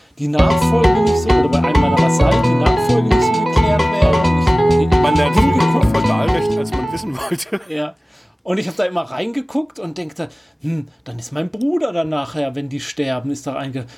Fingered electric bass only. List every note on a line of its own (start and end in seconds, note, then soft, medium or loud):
0.39 0.57 E2 loud
0.62 0.79 E2 medium
1.07 1.42 E2 medium
1.53 1.62 E2 medium
1.75 1.93 F#2 medium
1.99 2.16 E3 loud
2.21 2.38 B1 loud
2.43 2.61 B2 medium
2.89 3.06 B2 medium
3.57 3.65 D#2 medium
3.67 3.85 D#2 medium
4.02 4.19 E2 loud
4.24 4.42 E2 medium
4.69 5.04 E2 medium
5.15 5.23 E2 medium
5.38 5.55 F#2 medium
5.60 5.77 E3 medium
5.83 6.00 A1 loud
6.05 6.22 A2 medium
6.49 6.67 A2 medium
6.95 7.15 E1 medium
7.19 7.38 F#1 medium
7.40 7.60 G#1 medium